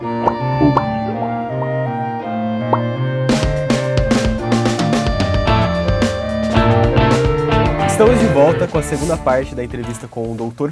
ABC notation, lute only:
X:1
M:6/8
L:1/8
Q:3/8=55
K:Bb
V:1 name="Lute"
[DFB]3 [EGc]3 | [EFc]6 | [DFB]3 [EFA]3 | [DFB]6 |]
V:2 name="Lute" clef=bass
B,, C, A,, B,, C, B,, | A,, B,, C, D, C, A,, | B,, A,, G,, F,, G,, A,, | B,, C, D, E, D, C, |]